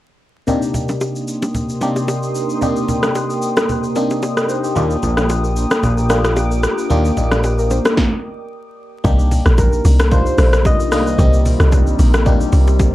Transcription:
0.47 C3 A#3 D4 D#4 G4 A#4 G5 C6 D#6, low conga, shaker
0.62 shaker
0.74 low conga, shaker
0.89 low bongo, shaker
1.01 high bongo, shaker
1.16 shaker
1.28 shaker
1.42 high bongo, low bongo, shaker
1.55 low conga, shaker
1.69 shaker
1.81 C3 A#3 D4 D#4 G4, low bongo, shaker
1.96 high bongo, shaker
2.08 high bongo, shaker
2.23 shaker
2.35 shaker
2.50 shaker
2.61 C3 A#3 D4 D#4 G4, low conga, shaker
2.76 shaker
2.89 low conga, shaker
3.03 cross-stick, low bongo, shaker
3.15 high bongo, shaker
3.30 shaker
3.42 shaker
3.57 cross-stick, high bongo, low bongo, shaker
3.69 low conga, shaker
3.83 shaker
3.95 C3 A#3 D4 D#4 G4, low bongo, shaker
4.10 high bongo, shaker
4.22 high bongo, shaker
4.37 D#5, cross-stick, shaker
4.49 C5, shaker
4.64 G4, shaker
4.75 D#2 A#3 D4 F4 G4 D6, low conga, shaker
4.91 shaker
5.03 A#1, low conga, shaker
5.17 cross-stick, low bongo, shaker
5.29 high bongo, shaker
5.44 shaker
5.56 shaker
5.71 cross-stick, high bongo, low bongo, shaker
5.83 A#1, low conga, shaker
5.98 shaker
6.09 A#3 D4 F4 G4, cross-stick, low bongo, shaker
6.25 cross-stick, high bongo, shaker
6.37 high bongo, shaker
6.51 shaker
6.63 cross-stick, shaker
6.78 shaker
6.90 D#2 A#3 D4 F4 G4, low conga, shaker
7.05 shaker
7.17 A#1 D#4, low conga, shaker
7.31 F4, cross-stick, low bongo, shaker
7.44 G4, high bongo, shaker
7.58 A#4, shaker
7.71 C5, low bongo, shaker
7.85 A#4, cross-stick, high bongo, low bongo, shaker
7.97 kick, snare
9.04 C2 C3 D#3 G3 A#3 D4 D#4 G4, kick, low conga, shaker
9.19 shaker
9.31 open hi-hat, low conga, shaker
9.46 A#1, cross-stick, shaker
9.58 A#4, kick, high bongo, shaker
9.73 shaker
9.85 C2, open hi-hat, low bongo, shaker
9.99 cross-stick, high bongo, low bongo, shaker
10.11 A#3 D4 D#4 F4 C5, kick, low conga, shaker
10.26 shaker
10.38 A#1, cross-stick, open hi-hat, low bongo, shaker
10.53 cross-stick, high bongo, shaker
10.65 D#5, kick, high bongo, shaker
10.80 shaker
10.91 C2 A#3 D4 D#4 F4 D#5, cross-stick, open hi-hat, shaker
11.07 shaker
11.18 C2 A#3 C4 D#4 G4, kick, low conga, shaker
11.33 shaker
11.46 open hi-hat, low conga, shaker
11.60 C2, cross-stick, shaker
11.72 kick, high bongo, shaker
11.87 shaker
11.99 A#1, open hi-hat, low bongo, shaker
12.14 cross-stick, high bongo, low bongo, shaker
12.26 A#3 D4 D#4 G4, kick, low conga, shaker
12.40 shaker
12.52 C2, open hi-hat, low bongo, shaker
12.67 high bongo, shaker
12.79 kick, high bongo, shaker

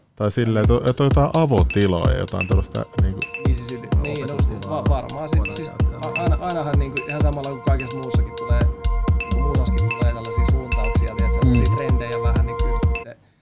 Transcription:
0.64 A#4, kick
0.88 closed hi-hat
1.09 F5 C6, kick
1.34 closed hi-hat
1.58 kick
1.70 closed hi-hat, claves
1.81 closed hi-hat
2.05 kick
2.28 closed hi-hat
2.41 closed hi-hat, claves
2.52 kick
2.75 closed hi-hat
2.98 kick
3.22 closed hi-hat, claves
3.34 claves
3.45 kick
3.58 closed hi-hat
3.69 closed hi-hat
3.92 kick
4.05 claves
4.16 closed hi-hat
4.28 closed hi-hat
4.39 kick
4.63 closed hi-hat
4.86 kick
5.09 closed hi-hat
5.33 kick
5.45 closed hi-hat, claves
5.56 closed hi-hat
5.80 kick
6.03 closed hi-hat
6.16 closed hi-hat, claves
6.27 kick
6.50 closed hi-hat
6.74 kick
6.97 closed hi-hat, claves
7.10 claves
7.20 kick
7.33 closed hi-hat
7.44 closed hi-hat
7.67 kick
7.80 claves
7.91 closed hi-hat
8.03 closed hi-hat
8.14 kick
8.38 closed hi-hat
8.50 A#1
8.61 kick
8.84 F1, closed hi-hat
9.08 A#1, kick
9.20 closed hi-hat, claves
9.31 A#1, closed hi-hat, low conga
9.55 kick
9.67 A#1, low conga
9.78 A#2, closed hi-hat
9.91 closed hi-hat, claves
10.02 kick
10.25 closed hi-hat
10.38 A#1
10.48 kick
10.72 F1, closed hi-hat, claves
10.84 claves
10.95 A#1, kick
11.08 closed hi-hat
11.19 A#1, closed hi-hat, low conga
11.42 kick
11.55 A#1, claves
11.66 A#2, closed hi-hat
11.78 closed hi-hat
11.89 kick
12.13 closed hi-hat
12.25 A#1
12.36 kick
12.59 F1, closed hi-hat
12.83 A#1, kick
12.95 closed hi-hat, claves

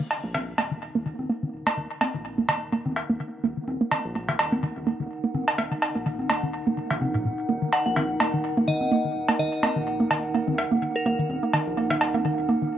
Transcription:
Already playing: D#4
0.10 A#4, cowbell
0.23 A#1 A#3 F#5
0.34 D#3, cowbell, high conga
0.58 D#1 A#3, cowbell
0.71 D#3
0.95 D#1 A#3
1.06 D#3
1.19 D#1, high conga
1.29 A#3
1.43 D#3
1.53 D#1
1.67 A#3, cowbell
1.77 D#1 D#3
2.01 A#3, cowbell, high conga
2.14 A#1 D#3
2.38 A#3
2.49 D#1 D#3, cowbell
2.72 A#3
2.86 D#1 D#3, high conga
2.96 cowbell
3.09 D#1 A#3
3.20 D#3
3.44 D#1 A#3
3.57 D#3
3.68 D#1, high conga
3.81 A#3
3.92 D#3, cowbell
4.05 A#1
4.15 A#3
4.29 D#3, cowbell
4.39 D#1, cowbell
4.52 A#3, high conga
4.63 D#3
4.76 D#1
4.87 A#3
5.00 D#1 D#3
5.24 A#3
5.34 D#1 D#3, high conga
5.48 cowbell
5.58 D#1 A#3, cowbell
5.71 D#3
5.82 cowbell
5.95 A#1 A#3
6.06 D#3
6.19 high conga
6.30 D#1 A#3, cowbell
6.43 D#3
6.67 D#1 A#3
6.77 D#3
6.91 A#1 D#3, cowbell
7.01 C#3, high conga
7.14 A#2
7.25 D#1 A#2
7.49 D#1 A#3
7.62 D#3
7.73 F#5, cowbell
7.86 A#1 A#3 F#5
7.96 D#3, cowbell, high conga
8.20 D#1 A#3, cowbell
8.34 D#3
8.57 D#1 A#3
8.68 D#3 D#5
8.81 D#1, high conga
8.92 A#3
9.05 D#3
9.15 D#1
9.28 A#3, cowbell
9.39 D#1 D#3 D#5
9.63 A#3, cowbell, high conga
9.76 A#1 D#3
10.00 A#3
10.11 D#1 D#3, cowbell
10.34 A#3
10.48 D#1 D#3, high conga
10.58 cowbell
10.71 D#1 A#3
10.82 D#3
10.96 A#4
11.06 D#1 A#3 A#4
11.19 D#3
11.30 D#1, high conga
11.43 A#3
11.53 D#3, cowbell
11.67 A#1
11.77 A#3
11.90 D#3, cowbell
12.01 D#1, cowbell
12.14 A#3, high conga
12.25 D#3
12.38 D#1
12.49 A#3
12.62 D#1 D#3

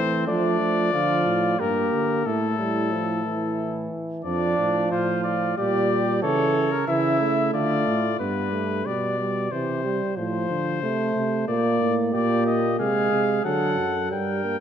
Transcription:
Already playing: E3 A3 C4 C5
0.27 F3 A3 D4 D5
0.60 F3
0.93 D3 F3 F4
1.26 A2
1.59 G2 A#3 G4 A#4
1.93 D3
2.26 A2 A3 E4 A4
2.59 G3
2.92 F3
3.25 E3
4.25 F2 F3 D4 D5
4.59 A2
4.91 A2 F4 C5
5.24 D5
5.57 A#2 G3 G4 D5
6.22 C#3 E3 A4 C#5
6.71 A#4
6.88 C#3 E3 E4 E5
7.21 A3
7.54 D3 F4 D5
7.87 A2
8.20 G2 B3 B4
8.53 A3
8.86 B2 G3 D5
9.19 G3
9.51 C3 E3 C5
9.84 G3
10.17 A2 F3 C5
10.50 D3
10.83 C3 A3
11.16 C3
11.48 A#2 A#3 D5
11.81 A2
12.14 A#2 A#3 G4 D5
12.47 D#5
12.79 C3 G#3 G#4 F5
13.12 C3
13.45 D3 F#3 A4 F#5
13.78 F#2
14.11 G2 G3 A#4 G5
14.45 A#3

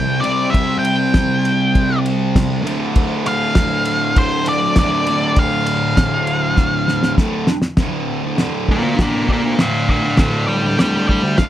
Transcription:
Already playing: C3 G3 C4 G5
0.21 G3 C4 D5, ride
0.27 C3
0.50 C3 G3 E5
0.54 C4, kick, ride
0.79 G5
0.85 ride
1.14 kick, snare, ride
1.45 ride
1.75 kick, ride
2.06 ride
2.36 kick, snare, ride
2.63 D2 A2 D3, ride
2.96 kick, ride
3.26 F5, ride
3.55 kick, snare, ride
3.85 ride
4.16 C5, kick, ride
4.46 D5, ride
4.76 D2 A2 D5, kick, snare, ride
4.81 D3
5.07 D2 A2, ride
5.11 D3
5.36 F5, kick, ride
5.66 ride
5.97 kick, snare, ride
6.27 ride
6.56 kick, snare
6.88 snare
7.03 snare
7.18 D2 A2, kick, snare
7.22 D3
7.47 snare
7.62 snare
7.77 D2 A2, kick, snare, crash
7.83 D3
8.23 A2 D3
8.37 D2 A2 D3, snare, crash
8.69 F4 D5, kick
8.82 muted distorted electric guitar stroke
8.96 D2 A2 D3, kick, snare, crash
9.01 F4 D5
9.11 A2 D3
9.27 D2 A2 D3, kick
9.32 F4 D5
9.43 muted distorted electric guitar stroke
9.57 D2 A2 D3 D5, snare, crash
9.61 F5
9.88 D2 A2 D3 D5 F5, kick
10.03 A2 D3
10.17 D2 A2 D3 D5 F5, kick, snare, crash
10.48 D5 G5
10.63 A2 D3
10.78 D2 A2 D3 D5 G5, snare, crash
11.07 D5 G5, kick
11.23 muted distorted electric guitar stroke
11.38 D2 A2 F5, kick, snare, crash
11.42 D3

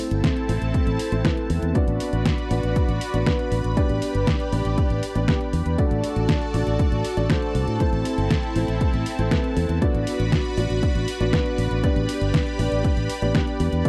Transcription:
Already playing: A3 C4 E4 A4 C5 A5
0.11 G1, closed hi-hat
0.24 kick, snare, closed hi-hat
0.37 closed hi-hat
0.49 A1 A3 C4 E4 C5, open hi-hat
0.62 A1, closed hi-hat
0.74 kick, closed hi-hat
0.87 A1, closed hi-hat
0.99 open hi-hat
1.12 A1 A3 C4 E4 C5, closed hi-hat
1.25 A3 C4 E4 B4, kick, snare, closed hi-hat
1.37 closed hi-hat
1.50 E2, open hi-hat
1.62 E2, closed hi-hat
1.75 B3 D4 F#4 B4 D5 B5, kick, closed hi-hat
1.88 A1, closed hi-hat
2.00 open hi-hat
2.13 A1, closed hi-hat
2.25 kick, snare, closed hi-hat
2.38 closed hi-hat
2.51 A1 B3 D4 F#4 D5, open hi-hat
2.63 A1, closed hi-hat
2.76 kick, closed hi-hat
2.89 A1, closed hi-hat
3.01 open hi-hat
3.14 A1 B3 D4 F#4 D5, closed hi-hat
3.26 B3 D4 F#4 B4, kick, snare, closed hi-hat
3.39 closed hi-hat
3.52 A1, open hi-hat
3.64 A1, closed hi-hat
3.77 B3 D4 G4 D5, kick, closed hi-hat
3.89 A1, closed hi-hat
4.02 open hi-hat
4.15 G1, closed hi-hat
4.27 kick, snare, closed hi-hat
4.40 closed hi-hat
4.52 A1 B3 D4 G4 D5, open hi-hat
4.65 A1, closed hi-hat
4.78 kick, closed hi-hat
4.90 A1, closed hi-hat
5.03 open hi-hat
5.15 A1 B3 D4 G4 D5, closed hi-hat
5.28 B3 D4 G4 B4, kick, snare, closed hi-hat
5.41 closed hi-hat
5.53 E2, open hi-hat
5.66 E2, closed hi-hat
5.78 A3 D4 F#4 A4 D5 A5, kick, closed hi-hat
5.91 A1, closed hi-hat
6.04 open hi-hat
6.16 A1, closed hi-hat
6.29 kick, snare, closed hi-hat
6.42 closed hi-hat
6.54 A1 A3 D4 F#4 D5, open hi-hat
6.67 A1, closed hi-hat
6.79 kick, closed hi-hat
6.92 A1, closed hi-hat
7.05 open hi-hat
7.17 A1 A3 D4 F#4 D5, closed hi-hat
7.30 A3 D4 F#4 C5, kick, snare, closed hi-hat
7.42 closed hi-hat
7.55 C2, open hi-hat
7.67 A2, closed hi-hat
7.80 A3 C4 E4 C5, kick, closed hi-hat
7.93 A1, closed hi-hat
8.05 open hi-hat
8.18 G1, closed hi-hat
8.30 kick, snare, closed hi-hat
8.43 closed hi-hat
8.56 A1 A3 C4 E4 C5, open hi-hat
8.68 A1, closed hi-hat
8.81 kick, closed hi-hat
8.94 A1, closed hi-hat
9.06 open hi-hat
9.19 A1 A3 C4 E4 C5, closed hi-hat
9.31 A3 C4 E4 B4, kick, snare, closed hi-hat
9.44 closed hi-hat
9.57 E2, open hi-hat
9.69 E2, closed hi-hat
9.82 B3 D4 F#4 B4 D5 B5, kick, closed hi-hat
9.94 A1, closed hi-hat
10.07 open hi-hat
10.20 A1, closed hi-hat
10.32 kick, snare, closed hi-hat
10.45 closed hi-hat
10.57 A1 B3 D4 F#4 D5, open hi-hat
10.70 A1, closed hi-hat
10.83 kick, closed hi-hat
10.95 A1, closed hi-hat
11.08 open hi-hat
11.20 A1 B3 D4 F#4 D5, closed hi-hat
11.33 B3 D4 F#4 B4, kick, snare, closed hi-hat
11.46 closed hi-hat
11.58 A1, open hi-hat
11.71 A1, closed hi-hat
11.83 B3 D4 G4 D5 B5, kick, closed hi-hat
11.96 A1, closed hi-hat
12.09 open hi-hat
12.21 G1, closed hi-hat
12.34 kick, snare, closed hi-hat
12.47 closed hi-hat
12.59 A1 B3 D4 G4 D5, open hi-hat
12.72 A1, closed hi-hat
12.84 kick, closed hi-hat
12.97 A1, closed hi-hat
13.10 open hi-hat
13.22 A1 B3 D4 G4 D5, closed hi-hat
13.35 B3 D4 G4 B4, kick, snare, closed hi-hat
13.47 closed hi-hat
13.60 E2, open hi-hat
13.73 E2, closed hi-hat
13.85 A3 D4 F#4 A4 D5 A5, kick, closed hi-hat

